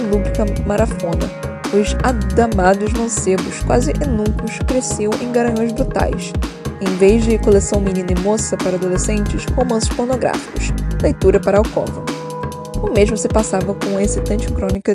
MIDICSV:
0, 0, Header, 1, 4, 480
1, 0, Start_track
1, 0, Key_signature, 5, "minor"
1, 0, Tempo, 434783
1, 861, Time_signature, 4, 2, 24, 8
1, 16283, End_track
2, 0, Start_track
2, 0, Title_t, "Synth drone"
2, 0, Program_c, 0, 95
2, 0, Note_on_c, 0, 51, 84
2, 0, Note_on_c, 0, 56, 79
2, 0, Note_on_c, 0, 73, 93
2, 2765, Note_off_c, 0, 73, 0
2, 2780, Note_on_c, 0, 68, 90
2, 10445, Note_off_c, 0, 68, 0
2, 10460, Note_on_c, 0, 71, 94
2, 16283, Note_off_c, 0, 51, 0
2, 16283, Note_off_c, 0, 56, 0
2, 16283, Note_off_c, 0, 71, 0
2, 16283, End_track
3, 0, Start_track
3, 0, Title_t, "Wobble bass"
3, 0, Program_c, 1, 39
3, 140, Note_on_c, 1, 32, 91
3, 608, Note_off_c, 1, 32, 0
3, 622, Note_on_c, 1, 39, 85
3, 754, Note_off_c, 1, 39, 0
3, 861, Note_on_c, 1, 32, 97
3, 993, Note_off_c, 1, 32, 0
3, 2060, Note_on_c, 1, 35, 100
3, 2541, Note_on_c, 1, 39, 80
3, 2558, Note_off_c, 1, 35, 0
3, 2673, Note_off_c, 1, 39, 0
3, 2780, Note_on_c, 1, 32, 100
3, 2913, Note_off_c, 1, 32, 0
3, 3981, Note_on_c, 1, 32, 93
3, 4449, Note_off_c, 1, 32, 0
3, 4461, Note_on_c, 1, 39, 84
3, 4593, Note_off_c, 1, 39, 0
3, 4701, Note_on_c, 1, 32, 100
3, 4833, Note_off_c, 1, 32, 0
3, 6381, Note_on_c, 1, 27, 94
3, 6513, Note_off_c, 1, 27, 0
3, 6622, Note_on_c, 1, 32, 104
3, 6754, Note_off_c, 1, 32, 0
3, 7820, Note_on_c, 1, 32, 98
3, 8288, Note_off_c, 1, 32, 0
3, 8302, Note_on_c, 1, 39, 86
3, 8434, Note_off_c, 1, 39, 0
3, 8541, Note_on_c, 1, 32, 102
3, 8673, Note_off_c, 1, 32, 0
3, 9885, Note_on_c, 1, 32, 97
3, 10221, Note_on_c, 1, 27, 96
3, 10238, Note_off_c, 1, 32, 0
3, 10353, Note_off_c, 1, 27, 0
3, 10462, Note_on_c, 1, 32, 104
3, 10594, Note_off_c, 1, 32, 0
3, 11661, Note_on_c, 1, 32, 90
3, 12129, Note_off_c, 1, 32, 0
3, 12141, Note_on_c, 1, 39, 85
3, 12273, Note_off_c, 1, 39, 0
3, 12381, Note_on_c, 1, 32, 96
3, 12513, Note_off_c, 1, 32, 0
3, 14063, Note_on_c, 1, 27, 101
3, 14194, Note_off_c, 1, 27, 0
3, 14303, Note_on_c, 1, 32, 101
3, 14434, Note_off_c, 1, 32, 0
3, 15502, Note_on_c, 1, 32, 93
3, 15969, Note_off_c, 1, 32, 0
3, 15982, Note_on_c, 1, 39, 87
3, 16114, Note_off_c, 1, 39, 0
3, 16221, Note_on_c, 1, 32, 102
3, 16283, Note_off_c, 1, 32, 0
3, 16283, End_track
4, 0, Start_track
4, 0, Title_t, "Drums"
4, 45, Note_on_c, 9, 37, 55
4, 141, Note_on_c, 9, 42, 53
4, 156, Note_off_c, 9, 37, 0
4, 252, Note_off_c, 9, 42, 0
4, 282, Note_on_c, 9, 64, 73
4, 382, Note_on_c, 9, 42, 85
4, 392, Note_off_c, 9, 64, 0
4, 493, Note_off_c, 9, 42, 0
4, 525, Note_on_c, 9, 42, 39
4, 621, Note_off_c, 9, 42, 0
4, 621, Note_on_c, 9, 36, 59
4, 621, Note_on_c, 9, 42, 55
4, 732, Note_off_c, 9, 36, 0
4, 732, Note_off_c, 9, 42, 0
4, 861, Note_on_c, 9, 36, 116
4, 862, Note_on_c, 9, 42, 84
4, 972, Note_off_c, 9, 36, 0
4, 972, Note_off_c, 9, 42, 0
4, 1005, Note_on_c, 9, 37, 80
4, 1005, Note_on_c, 9, 63, 66
4, 1101, Note_on_c, 9, 42, 57
4, 1115, Note_off_c, 9, 63, 0
4, 1116, Note_off_c, 9, 37, 0
4, 1212, Note_off_c, 9, 42, 0
4, 1245, Note_on_c, 9, 36, 109
4, 1245, Note_on_c, 9, 42, 37
4, 1340, Note_off_c, 9, 42, 0
4, 1340, Note_on_c, 9, 38, 60
4, 1340, Note_on_c, 9, 42, 82
4, 1355, Note_off_c, 9, 36, 0
4, 1450, Note_off_c, 9, 38, 0
4, 1450, Note_off_c, 9, 42, 0
4, 1579, Note_on_c, 9, 37, 60
4, 1579, Note_on_c, 9, 42, 64
4, 1585, Note_on_c, 9, 64, 82
4, 1690, Note_off_c, 9, 37, 0
4, 1690, Note_off_c, 9, 42, 0
4, 1695, Note_off_c, 9, 64, 0
4, 1820, Note_on_c, 9, 38, 115
4, 1820, Note_on_c, 9, 39, 89
4, 1820, Note_on_c, 9, 42, 81
4, 1931, Note_off_c, 9, 38, 0
4, 1931, Note_off_c, 9, 39, 0
4, 1931, Note_off_c, 9, 42, 0
4, 2060, Note_on_c, 9, 42, 50
4, 2170, Note_off_c, 9, 42, 0
4, 2203, Note_on_c, 9, 37, 80
4, 2204, Note_on_c, 9, 64, 87
4, 2207, Note_on_c, 9, 63, 84
4, 2300, Note_on_c, 9, 42, 88
4, 2314, Note_off_c, 9, 37, 0
4, 2314, Note_off_c, 9, 64, 0
4, 2317, Note_off_c, 9, 63, 0
4, 2411, Note_off_c, 9, 42, 0
4, 2444, Note_on_c, 9, 42, 40
4, 2540, Note_off_c, 9, 42, 0
4, 2540, Note_on_c, 9, 42, 54
4, 2651, Note_off_c, 9, 42, 0
4, 2684, Note_on_c, 9, 37, 50
4, 2780, Note_on_c, 9, 36, 126
4, 2780, Note_on_c, 9, 42, 86
4, 2795, Note_off_c, 9, 37, 0
4, 2891, Note_off_c, 9, 36, 0
4, 2891, Note_off_c, 9, 42, 0
4, 2920, Note_on_c, 9, 63, 69
4, 2925, Note_on_c, 9, 37, 80
4, 3021, Note_on_c, 9, 42, 54
4, 3031, Note_off_c, 9, 63, 0
4, 3035, Note_off_c, 9, 37, 0
4, 3132, Note_off_c, 9, 42, 0
4, 3164, Note_on_c, 9, 36, 103
4, 3261, Note_on_c, 9, 38, 65
4, 3261, Note_on_c, 9, 42, 85
4, 3275, Note_off_c, 9, 36, 0
4, 3372, Note_off_c, 9, 38, 0
4, 3372, Note_off_c, 9, 42, 0
4, 3496, Note_on_c, 9, 64, 86
4, 3501, Note_on_c, 9, 37, 57
4, 3501, Note_on_c, 9, 42, 63
4, 3607, Note_off_c, 9, 64, 0
4, 3611, Note_off_c, 9, 37, 0
4, 3611, Note_off_c, 9, 42, 0
4, 3740, Note_on_c, 9, 38, 116
4, 3740, Note_on_c, 9, 39, 92
4, 3740, Note_on_c, 9, 42, 82
4, 3850, Note_off_c, 9, 38, 0
4, 3850, Note_off_c, 9, 39, 0
4, 3850, Note_off_c, 9, 42, 0
4, 3883, Note_on_c, 9, 37, 51
4, 3980, Note_on_c, 9, 42, 54
4, 3993, Note_off_c, 9, 37, 0
4, 4090, Note_off_c, 9, 42, 0
4, 4123, Note_on_c, 9, 64, 88
4, 4219, Note_on_c, 9, 42, 86
4, 4233, Note_off_c, 9, 64, 0
4, 4330, Note_off_c, 9, 42, 0
4, 4364, Note_on_c, 9, 42, 40
4, 4460, Note_off_c, 9, 42, 0
4, 4460, Note_on_c, 9, 42, 56
4, 4461, Note_on_c, 9, 36, 59
4, 4570, Note_off_c, 9, 42, 0
4, 4572, Note_off_c, 9, 36, 0
4, 4700, Note_on_c, 9, 42, 85
4, 4701, Note_on_c, 9, 36, 127
4, 4810, Note_off_c, 9, 42, 0
4, 4812, Note_off_c, 9, 36, 0
4, 4842, Note_on_c, 9, 63, 61
4, 4844, Note_on_c, 9, 37, 80
4, 4940, Note_on_c, 9, 42, 56
4, 4953, Note_off_c, 9, 63, 0
4, 4954, Note_off_c, 9, 37, 0
4, 5050, Note_off_c, 9, 42, 0
4, 5085, Note_on_c, 9, 36, 112
4, 5181, Note_on_c, 9, 38, 64
4, 5181, Note_on_c, 9, 42, 85
4, 5196, Note_off_c, 9, 36, 0
4, 5291, Note_off_c, 9, 38, 0
4, 5291, Note_off_c, 9, 42, 0
4, 5413, Note_on_c, 9, 64, 92
4, 5421, Note_on_c, 9, 42, 62
4, 5524, Note_off_c, 9, 64, 0
4, 5532, Note_off_c, 9, 42, 0
4, 5662, Note_on_c, 9, 38, 123
4, 5662, Note_on_c, 9, 39, 96
4, 5662, Note_on_c, 9, 42, 81
4, 5772, Note_off_c, 9, 38, 0
4, 5772, Note_off_c, 9, 39, 0
4, 5772, Note_off_c, 9, 42, 0
4, 5901, Note_on_c, 9, 42, 52
4, 6012, Note_off_c, 9, 42, 0
4, 6042, Note_on_c, 9, 64, 87
4, 6045, Note_on_c, 9, 37, 71
4, 6142, Note_on_c, 9, 42, 81
4, 6153, Note_off_c, 9, 64, 0
4, 6156, Note_off_c, 9, 37, 0
4, 6252, Note_off_c, 9, 42, 0
4, 6286, Note_on_c, 9, 42, 37
4, 6381, Note_off_c, 9, 42, 0
4, 6381, Note_on_c, 9, 42, 54
4, 6492, Note_off_c, 9, 42, 0
4, 6525, Note_on_c, 9, 37, 49
4, 6621, Note_on_c, 9, 42, 79
4, 6622, Note_on_c, 9, 36, 127
4, 6636, Note_off_c, 9, 37, 0
4, 6731, Note_off_c, 9, 42, 0
4, 6732, Note_off_c, 9, 36, 0
4, 6763, Note_on_c, 9, 63, 70
4, 6765, Note_on_c, 9, 37, 81
4, 6862, Note_on_c, 9, 42, 51
4, 6873, Note_off_c, 9, 63, 0
4, 6875, Note_off_c, 9, 37, 0
4, 6973, Note_off_c, 9, 42, 0
4, 7005, Note_on_c, 9, 36, 115
4, 7102, Note_on_c, 9, 38, 67
4, 7102, Note_on_c, 9, 42, 82
4, 7116, Note_off_c, 9, 36, 0
4, 7212, Note_off_c, 9, 38, 0
4, 7212, Note_off_c, 9, 42, 0
4, 7343, Note_on_c, 9, 37, 60
4, 7343, Note_on_c, 9, 42, 59
4, 7348, Note_on_c, 9, 64, 89
4, 7453, Note_off_c, 9, 37, 0
4, 7453, Note_off_c, 9, 42, 0
4, 7458, Note_off_c, 9, 64, 0
4, 7582, Note_on_c, 9, 38, 125
4, 7582, Note_on_c, 9, 39, 91
4, 7582, Note_on_c, 9, 42, 75
4, 7692, Note_off_c, 9, 38, 0
4, 7692, Note_off_c, 9, 39, 0
4, 7692, Note_off_c, 9, 42, 0
4, 7726, Note_on_c, 9, 37, 52
4, 7823, Note_on_c, 9, 42, 50
4, 7837, Note_off_c, 9, 37, 0
4, 7933, Note_off_c, 9, 42, 0
4, 7965, Note_on_c, 9, 64, 85
4, 8061, Note_on_c, 9, 42, 79
4, 8075, Note_off_c, 9, 64, 0
4, 8172, Note_off_c, 9, 42, 0
4, 8205, Note_on_c, 9, 42, 37
4, 8301, Note_off_c, 9, 42, 0
4, 8301, Note_on_c, 9, 42, 51
4, 8302, Note_on_c, 9, 36, 66
4, 8411, Note_off_c, 9, 42, 0
4, 8412, Note_off_c, 9, 36, 0
4, 8541, Note_on_c, 9, 36, 127
4, 8541, Note_on_c, 9, 42, 80
4, 8651, Note_off_c, 9, 42, 0
4, 8652, Note_off_c, 9, 36, 0
4, 8684, Note_on_c, 9, 37, 84
4, 8686, Note_on_c, 9, 63, 72
4, 8780, Note_on_c, 9, 42, 51
4, 8795, Note_off_c, 9, 37, 0
4, 8797, Note_off_c, 9, 63, 0
4, 8890, Note_off_c, 9, 42, 0
4, 8925, Note_on_c, 9, 36, 109
4, 9019, Note_on_c, 9, 38, 65
4, 9019, Note_on_c, 9, 42, 81
4, 9035, Note_off_c, 9, 36, 0
4, 9130, Note_off_c, 9, 38, 0
4, 9130, Note_off_c, 9, 42, 0
4, 9259, Note_on_c, 9, 64, 73
4, 9260, Note_on_c, 9, 42, 56
4, 9370, Note_off_c, 9, 42, 0
4, 9370, Note_off_c, 9, 64, 0
4, 9500, Note_on_c, 9, 38, 117
4, 9500, Note_on_c, 9, 39, 83
4, 9500, Note_on_c, 9, 42, 73
4, 9610, Note_off_c, 9, 38, 0
4, 9610, Note_off_c, 9, 39, 0
4, 9610, Note_off_c, 9, 42, 0
4, 9741, Note_on_c, 9, 42, 49
4, 9851, Note_off_c, 9, 42, 0
4, 9884, Note_on_c, 9, 64, 88
4, 9885, Note_on_c, 9, 37, 83
4, 9981, Note_on_c, 9, 42, 77
4, 9995, Note_off_c, 9, 37, 0
4, 9995, Note_off_c, 9, 64, 0
4, 10091, Note_off_c, 9, 42, 0
4, 10125, Note_on_c, 9, 42, 36
4, 10221, Note_on_c, 9, 36, 65
4, 10222, Note_off_c, 9, 42, 0
4, 10222, Note_on_c, 9, 42, 52
4, 10332, Note_off_c, 9, 36, 0
4, 10332, Note_off_c, 9, 42, 0
4, 10364, Note_on_c, 9, 37, 53
4, 10461, Note_on_c, 9, 36, 125
4, 10462, Note_on_c, 9, 42, 79
4, 10475, Note_off_c, 9, 37, 0
4, 10572, Note_off_c, 9, 36, 0
4, 10572, Note_off_c, 9, 42, 0
4, 10606, Note_on_c, 9, 37, 87
4, 10607, Note_on_c, 9, 63, 67
4, 10703, Note_on_c, 9, 42, 50
4, 10716, Note_off_c, 9, 37, 0
4, 10717, Note_off_c, 9, 63, 0
4, 10813, Note_off_c, 9, 42, 0
4, 10845, Note_on_c, 9, 36, 107
4, 10941, Note_on_c, 9, 38, 64
4, 10941, Note_on_c, 9, 42, 76
4, 10955, Note_off_c, 9, 36, 0
4, 11052, Note_off_c, 9, 38, 0
4, 11052, Note_off_c, 9, 42, 0
4, 11168, Note_on_c, 9, 64, 79
4, 11182, Note_on_c, 9, 37, 65
4, 11182, Note_on_c, 9, 42, 59
4, 11278, Note_off_c, 9, 64, 0
4, 11292, Note_off_c, 9, 37, 0
4, 11292, Note_off_c, 9, 42, 0
4, 11421, Note_on_c, 9, 38, 116
4, 11421, Note_on_c, 9, 39, 82
4, 11421, Note_on_c, 9, 42, 76
4, 11531, Note_off_c, 9, 38, 0
4, 11531, Note_off_c, 9, 39, 0
4, 11531, Note_off_c, 9, 42, 0
4, 11565, Note_on_c, 9, 37, 55
4, 11661, Note_on_c, 9, 42, 50
4, 11675, Note_off_c, 9, 37, 0
4, 11771, Note_off_c, 9, 42, 0
4, 11801, Note_on_c, 9, 64, 78
4, 11901, Note_on_c, 9, 42, 81
4, 11911, Note_off_c, 9, 64, 0
4, 12011, Note_off_c, 9, 42, 0
4, 12044, Note_on_c, 9, 42, 37
4, 12141, Note_off_c, 9, 42, 0
4, 12141, Note_on_c, 9, 36, 64
4, 12141, Note_on_c, 9, 42, 53
4, 12252, Note_off_c, 9, 36, 0
4, 12252, Note_off_c, 9, 42, 0
4, 12381, Note_on_c, 9, 36, 127
4, 12381, Note_on_c, 9, 42, 78
4, 12491, Note_off_c, 9, 42, 0
4, 12492, Note_off_c, 9, 36, 0
4, 12525, Note_on_c, 9, 37, 86
4, 12533, Note_on_c, 9, 63, 63
4, 12621, Note_on_c, 9, 42, 51
4, 12635, Note_off_c, 9, 37, 0
4, 12644, Note_off_c, 9, 63, 0
4, 12731, Note_off_c, 9, 42, 0
4, 12765, Note_on_c, 9, 36, 99
4, 12861, Note_on_c, 9, 38, 61
4, 12861, Note_on_c, 9, 42, 84
4, 12875, Note_off_c, 9, 36, 0
4, 12971, Note_off_c, 9, 38, 0
4, 12971, Note_off_c, 9, 42, 0
4, 13101, Note_on_c, 9, 42, 58
4, 13104, Note_on_c, 9, 64, 77
4, 13212, Note_off_c, 9, 42, 0
4, 13214, Note_off_c, 9, 64, 0
4, 13341, Note_on_c, 9, 38, 113
4, 13341, Note_on_c, 9, 39, 82
4, 13341, Note_on_c, 9, 42, 77
4, 13451, Note_off_c, 9, 38, 0
4, 13451, Note_off_c, 9, 39, 0
4, 13451, Note_off_c, 9, 42, 0
4, 13581, Note_on_c, 9, 42, 49
4, 13691, Note_off_c, 9, 42, 0
4, 13724, Note_on_c, 9, 64, 82
4, 13725, Note_on_c, 9, 37, 86
4, 13821, Note_on_c, 9, 42, 80
4, 13834, Note_off_c, 9, 64, 0
4, 13835, Note_off_c, 9, 37, 0
4, 13932, Note_off_c, 9, 42, 0
4, 13965, Note_on_c, 9, 42, 39
4, 14062, Note_off_c, 9, 42, 0
4, 14062, Note_on_c, 9, 42, 53
4, 14172, Note_off_c, 9, 42, 0
4, 14206, Note_on_c, 9, 37, 57
4, 14302, Note_on_c, 9, 36, 119
4, 14303, Note_on_c, 9, 42, 82
4, 14317, Note_off_c, 9, 37, 0
4, 14412, Note_off_c, 9, 36, 0
4, 14413, Note_off_c, 9, 42, 0
4, 14441, Note_on_c, 9, 63, 63
4, 14446, Note_on_c, 9, 37, 84
4, 14542, Note_on_c, 9, 42, 53
4, 14552, Note_off_c, 9, 63, 0
4, 14556, Note_off_c, 9, 37, 0
4, 14653, Note_off_c, 9, 42, 0
4, 14686, Note_on_c, 9, 36, 99
4, 14783, Note_on_c, 9, 38, 61
4, 14783, Note_on_c, 9, 42, 82
4, 14796, Note_off_c, 9, 36, 0
4, 14893, Note_off_c, 9, 38, 0
4, 14893, Note_off_c, 9, 42, 0
4, 15021, Note_on_c, 9, 64, 85
4, 15023, Note_on_c, 9, 37, 63
4, 15023, Note_on_c, 9, 42, 64
4, 15132, Note_off_c, 9, 64, 0
4, 15133, Note_off_c, 9, 37, 0
4, 15133, Note_off_c, 9, 42, 0
4, 15261, Note_on_c, 9, 38, 117
4, 15261, Note_on_c, 9, 39, 85
4, 15261, Note_on_c, 9, 42, 84
4, 15372, Note_off_c, 9, 38, 0
4, 15372, Note_off_c, 9, 39, 0
4, 15372, Note_off_c, 9, 42, 0
4, 15405, Note_on_c, 9, 37, 55
4, 15502, Note_on_c, 9, 42, 53
4, 15515, Note_off_c, 9, 37, 0
4, 15612, Note_off_c, 9, 42, 0
4, 15652, Note_on_c, 9, 64, 77
4, 15743, Note_on_c, 9, 42, 87
4, 15762, Note_off_c, 9, 64, 0
4, 15853, Note_off_c, 9, 42, 0
4, 15886, Note_on_c, 9, 42, 38
4, 15982, Note_off_c, 9, 42, 0
4, 15982, Note_on_c, 9, 36, 60
4, 15982, Note_on_c, 9, 42, 55
4, 16092, Note_off_c, 9, 36, 0
4, 16093, Note_off_c, 9, 42, 0
4, 16221, Note_on_c, 9, 42, 86
4, 16222, Note_on_c, 9, 36, 123
4, 16283, Note_off_c, 9, 36, 0
4, 16283, Note_off_c, 9, 42, 0
4, 16283, End_track
0, 0, End_of_file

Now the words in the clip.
lúbrica marafona. Os adamados mancebos, quase enúncos, cresciam em garanhões brutais. Em vez de coleção menina e moça para adolescentes, romances pornográficos, leitura para alcova. O mesmo se passava com a excitante crônica